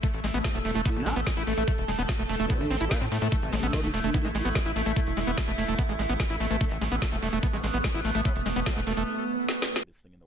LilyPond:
<<
  \new Staff \with { instrumentName = "Ambient pad" } { \time 4/4 \key c \major \tempo 4 = 146 <a a'>1~ | <a a'>1 | e'1~ | e'1 |
b1~ | b1 | }
  \new Staff \with { instrumentName = "Acid bass" } { \time 4/4 \key c \major a16 r16 gis16 b16 a16 a16 a16 a16 b16 r16 gis16 b16 gis16 e'16 a16 a16 | a16 r16 gis16 b16 a16 a16 a16 a16 b16 r16 c'16 e'16 c'16 c'16 a16 a16 | a16 r16 gis16 b16 a16 a16 a16 a16 b16 gis16 gis16 b16 gis16 e'16 a16 a16 | a16 r16 gis16 b16 a16 a16 a16 a16 b16 gis16 gis16 b16 gis16 e'16 a16 a16 |
a16 r16 gis16 b16 a16 a16 a16 a16 b16 gis16 gis16 b16 gis16 e'16 a16 a16 | a16 r16 gis16 b16 a16 a16 a16 a16 r2 | }
  \new Staff \with { instrumentName = "Analog synth bass" } { \clef bass \time 4/4 \key c \major r16 a,,16 a,,16 a,,16 r16 e,,16 e,,16 e,,16 r16 a,,16 a,,16 a,,16 r16 a,,16 a,,16 a,,16 | r16 e,,16 e,,16 e,,16 r16 e,,16 e,,16 e,,16 r16 a,,16 a,,16 a,,16 r16 a,16 a,16 a,16 | r16 a,,16 a,,16 a,,16 r16 e,,16 e,,16 e,,16 r16 a,,16 a,,16 a,,16 r16 a,,16 a,,16 a,,16 | r16 e,,16 e,,16 e,,16 r16 e,,16 e,,16 e,,16 r16 a,,16 a,,16 a,,16 r16 a,,16 a,,16 a,,16 |
r16 a,,16 a,,16 a,,16 r16 e,,16 e,,16 e,,16 r16 a,,16 a,,16 a,,16 r16 a,,16 a,,16 a,,16 | r16 e,,16 e,,16 e,,16 r16 e,,16 e,,16 e,,16 r2 | }
  \new DrumStaff \with { instrumentName = "Drums" } \drummode { \time 4/4 <hh bd>16 hh16 hho16 hh16 <hh bd sn>8 hho16 hh16 <hh bd>8 hho16 hh16 <hh bd sn>16 hh16 hho16 hh16 | <hh bd>16 hh16 hho16 hh16 <hh bd sn>8 hho16 hh16 <hh bd>8 hho16 hh16 <hh bd sn>16 hh16 hho16 hh16 | <hh bd>16 hh16 hho16 hh16 <hh bd sn>8 hho16 hh16 <hh bd>8 hho16 hh16 <hh bd sn>16 hh16 hho16 hh16 | <hh bd>16 hh16 hho16 hh16 <hh bd sn>8 hho16 hh16 <hh bd>8 hho16 hh16 <hh bd sn>16 hh16 hho16 hh16 |
<hh bd>16 hh16 hho16 hh16 <hh bd sn>8 hho16 hh16 <hh bd>8 hho16 hh16 <hh bd sn>16 hh16 hho16 hh16 | <hh bd>16 hh16 hho16 hh16 <hh bd sn>8 hho16 hh16 r4 \tuplet 3/2 { sn8 sn8 sn8 } | }
>>